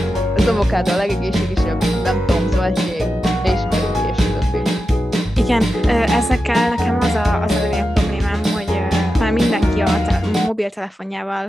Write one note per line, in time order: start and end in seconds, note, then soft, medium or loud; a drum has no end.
0.00 0.11 F1 medium
0.00 0.22 F#3 medium
0.00 0.22 A#3 medium
0.00 0.22 C#4 medium
0.00 0.13 G#4 medium
0.00 0.13 A#4 medium
0.00 0.22 A#4 medium
0.14 0.34 G1 medium
0.14 0.34 A#2 medium
0.14 0.82 C#4 medium
0.14 0.82 A#4 medium
0.14 1.53 C#5 medium
0.14 closed hi-hat medium
0.38 0.58 F#1 loud
0.38 0.72 F#2 medium
0.38 0.58 F#3 medium
0.38 0.58 A#3 medium
0.38 0.58 C#4 medium
0.38 0.58 A#4 medium
0.38 kick loud
0.38 snare loud
0.38 closed hi-hat loud
0.38 tambourine medium
0.62 0.82 A#1 medium
0.62 kick medium
0.62 closed hi-hat medium
0.72 0.93 F#3 medium
0.72 0.93 A#3 medium
0.72 0.93 C#4 medium
0.72 0.93 F#4 medium
0.85 snare loud
0.85 closed hi-hat medium
0.85 tambourine medium
0.98 muted fingered electric bass stroke soft
1.09 1.29 A#1 medium
1.09 1.35 F#3 medium
1.09 1.36 A#3 medium
1.09 1.36 C#4 medium
1.09 1.36 A#4 medium
1.09 closed hi-hat medium
1.33 1.53 F#1 medium
1.33 snare loud
1.33 closed hi-hat medium
1.33 tambourine medium
1.57 1.76 G#1 medium
1.57 1.77 F#3 medium
1.57 1.77 A#3 medium
1.57 1.80 A#3 medium
1.57 1.77 C#4 medium
1.57 1.77 D#4 medium
1.57 1.80 F#4 medium
1.57 kick medium
1.57 closed hi-hat medium
1.80 2.01 A#1 medium
1.80 2.03 G#4 medium
1.80 2.06 A#4 medium
1.80 snare loud
1.80 closed hi-hat medium
1.80 tambourine loud
1.93 2.12 F#3 medium
1.93 2.12 A#3 medium
1.93 2.13 C#4 medium
1.93 2.13 A#4 medium
2.05 2.24 F#1 medium
2.05 2.24 F#2 medium
2.05 2.72 C#4 medium
2.05 2.72 A#4 medium
2.05 2.28 B4 medium
2.05 closed hi-hat medium
2.28 2.48 G#1 loud
2.28 2.62 G#2 medium
2.28 2.48 F#3 medium
2.28 2.48 B3 medium
2.28 2.48 D#4 medium
2.28 2.48 G#4 medium
2.28 2.53 B4 medium
2.28 kick loud
2.28 snare loud
2.28 closed hi-hat loud
2.28 tambourine medium
2.52 2.72 B1 medium
2.52 2.96 C#5 medium
2.52 kick medium
2.52 closed hi-hat medium
2.64 2.84 F#3 medium
2.64 2.84 B3 medium
2.64 2.84 D#4 medium
2.64 2.84 F4 medium
2.76 snare loud
2.76 closed hi-hat medium
2.76 tambourine medium
2.88 muted fingered electric bass stroke soft
2.99 3.19 A#1 medium
2.99 3.19 A#2 medium
2.99 3.26 F#3 medium
2.99 3.26 B3 medium
2.99 3.26 D#4 medium
2.99 3.26 G#4 medium
2.99 3.25 D#5 medium
2.99 closed hi-hat medium
3.23 3.43 B1 loud
3.23 3.46 A#3 medium
3.23 3.45 F#4 medium
3.23 3.48 F#5 medium
3.23 snare loud
3.23 closed hi-hat medium
3.23 tambourine medium
3.46 3.67 G#1 medium
3.46 3.67 F#3 medium
3.46 3.69 B3 medium
3.46 3.67 B3 medium
3.46 3.67 D#4 medium
3.46 3.69 G#4 medium
3.46 3.67 G#4 medium
3.46 3.70 F5 medium
3.46 kick medium
3.46 closed hi-hat medium
3.70 3.90 F#1 medium
3.70 4.38 A#3 medium
3.70 4.38 F#4 medium
3.70 3.96 D#5 medium
3.70 snare loud
3.70 closed hi-hat medium
3.70 tambourine medium
3.82 4.02 F#3 medium
3.82 4.02 B3 medium
3.82 4.02 D#4 medium
3.82 4.02 G#4 medium
3.94 4.14 A1 medium
3.94 4.14 B2 medium
3.94 4.85 G#5 loud
3.94 closed hi-hat medium
4.18 4.38 G#1 loud
4.18 4.52 G#2 medium
4.18 4.38 F#3 medium
4.18 4.38 B3 medium
4.18 4.38 D#4 medium
4.18 4.38 G#4 medium
4.18 kick loud
4.18 snare loud
4.18 closed hi-hat loud
4.18 tambourine medium
4.42 4.61 B1 medium
4.42 kick medium
4.42 closed hi-hat medium
4.54 4.73 F#3 medium
4.54 4.73 B3 medium
4.54 4.73 D#4 medium
4.54 4.73 G#4 medium
4.66 snare loud
4.66 closed hi-hat medium
4.66 tambourine medium
4.78 muted fingered electric bass stroke soft
4.88 5.08 B1 medium
4.88 5.16 F#3 medium
4.88 5.16 B3 medium
4.88 5.16 D#4 medium
4.88 5.16 G#4 medium
4.88 kick medium
4.88 closed hi-hat medium
5.12 snare loud
5.12 closed hi-hat loud
5.12 tambourine medium
5.25 5.35 G#1 medium
5.36 5.46 A#1 medium
5.36 5.57 F#3 medium
5.36 5.56 B3 medium
5.36 5.56 D#4 medium
5.36 5.57 G#4 medium
5.36 kick medium
5.36 closed hi-hat medium
5.48 5.58 B1 medium
5.60 5.70 G#1 medium
5.60 snare loud
5.60 closed hi-hat medium
5.60 tambourine medium
5.73 5.84 F#3 medium
5.73 5.85 B3 medium
5.73 5.85 D#4 medium
5.73 5.83 G#4 loud
5.83 6.23 C#2 loud
5.83 6.03 G#2 medium
5.83 6.31 F3 loud
5.83 6.32 G#3 medium
5.83 6.32 C#4 medium
5.83 6.32 G#4 medium
5.83 kick loud
5.83 closed hi-hat medium
6.07 6.41 F2 medium
6.07 6.57 G#5 loud
6.07 snare loud
6.07 closed hi-hat loud
6.07 tambourine medium
6.31 6.51 C#2 medium
6.31 kick medium
6.31 closed hi-hat medium
6.44 6.63 F3 medium
6.44 6.63 G#3 medium
6.44 6.63 C#4 medium
6.44 6.63 G#4 medium
6.55 6.80 A#5 loud
6.55 snare loud
6.55 closed hi-hat medium
6.55 tambourine medium
6.67 muted fingered electric bass stroke soft
6.78 6.98 F2 medium
6.78 6.98 G#2 medium
6.78 7.05 F3 medium
6.78 7.05 G#3 medium
6.78 7.05 C#4 medium
6.78 7.01 C#4 medium
6.78 7.05 G#4 medium
6.78 7.01 A#4 medium
6.78 7.03 F#5 medium
6.78 closed hi-hat medium
7.01 7.22 D#2 medium
7.01 7.25 B3 medium
7.01 7.25 G#4 medium
7.01 7.27 F5 medium
7.01 snare loud
7.01 closed hi-hat medium
7.01 tambourine medium
7.25 7.45 F2 medium
7.25 7.45 F3 medium
7.25 7.46 G#3 medium
7.25 7.93 G#3 medium
7.25 7.46 C#4 medium
7.25 7.93 F4 medium
7.25 7.46 G#4 medium
7.25 7.51 D#5 medium
7.25 kick medium
7.25 closed hi-hat medium
7.49 7.69 C#2 medium
7.49 7.74 C#5 medium
7.49 snare loud
7.49 closed hi-hat medium
7.49 tambourine medium
7.61 7.81 F3 medium
7.61 7.81 G#3 medium
7.61 7.81 C#4 medium
7.61 7.81 G#4 medium
7.73 7.93 D2 medium
7.73 7.92 A#2 medium
7.73 9.11 F5 medium
7.73 closed hi-hat medium
7.96 8.16 C#2 loud
7.96 8.30 F2 medium
7.96 8.16 F3 medium
7.96 8.17 G#3 medium
7.96 8.17 C#4 medium
7.96 8.17 G#4 medium
7.96 kick loud
7.96 snare loud
7.96 closed hi-hat loud
7.96 tambourine medium
8.20 8.40 D#2 medium
8.20 kick medium
8.20 closed hi-hat medium
8.31 8.52 F3 medium
8.31 8.52 G#3 medium
8.31 8.52 C#4 medium
8.31 8.52 G#4 medium
8.31 snare soft
8.44 snare loud
8.44 closed hi-hat medium
8.44 tambourine loud
8.56 muted fingered electric bass stroke soft
8.68 8.87 F2 medium
8.68 8.94 F3 medium
8.68 8.94 G#3 medium
8.68 8.94 C#4 medium
8.68 8.91 C#4 medium
8.68 8.94 G#4 loud
8.68 8.91 A#4 medium
8.68 closed hi-hat medium
8.91 9.11 F2 loud
8.91 9.15 B3 medium
8.91 9.14 G#4 medium
8.91 snare loud
8.91 closed hi-hat medium
8.91 tambourine medium
9.14 9.45 C#2 medium
9.14 9.35 F3 medium
9.14 9.61 F3 medium
9.14 9.35 G#3 medium
9.14 9.35 C#4 medium
9.14 9.61 C#4 medium
9.14 9.35 D#4 medium
9.14 kick loud
9.14 closed hi-hat medium
9.39 snare loud
9.39 closed hi-hat medium
9.39 tambourine medium
9.50 9.62 F3 medium
9.50 9.62 G#3 medium
9.50 9.62 C#4 medium
9.50 9.60 D#4 loud
9.62 9.72 D#2 medium
9.62 9.82 F#2 medium
9.62 10.10 F#3 loud
9.62 10.10 A#3 medium
9.62 10.10 D#4 medium
9.62 10.10 A#4 loud
9.62 kick loud
9.62 closed hi-hat medium
9.75 9.85 E2 medium
9.79 9.86 E5 medium
9.86 10.20 D#2 medium
9.86 10.06 D#2 loud
9.86 10.35 F5 loud
9.86 snare loud
9.86 closed hi-hat loud
9.86 tambourine medium
10.10 10.30 F#2 medium
10.10 kick medium
10.10 closed hi-hat medium
10.22 10.42 F#3 medium
10.22 10.42 A#3 medium
10.22 10.42 D#4 medium
10.22 10.42 A#4 medium
10.22 snare soft
10.34 10.51 F#5 loud
10.34 snare medium
10.34 closed hi-hat medium
10.34 tambourine medium
10.47 muted fingered electric bass stroke soft